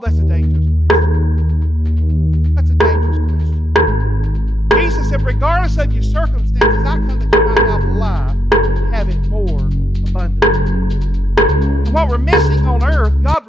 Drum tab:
SH |xx-xxx-xxx-xxx-x|xx-xxx-xxx-xxx-x|xx-xxx-xxx-xxx-x|xx-xxx-xxx-xxx-x|
SD |-------r--------|-------r-------r|-------r--------|-------r-----r-r|

SH |xx-xxx-xxx-xxx-x|xx-xxx-xxx-xxx-x|xx-xxx-xxx-xxx-x|
SD |-------r--------|-------r-------r|-------r--------|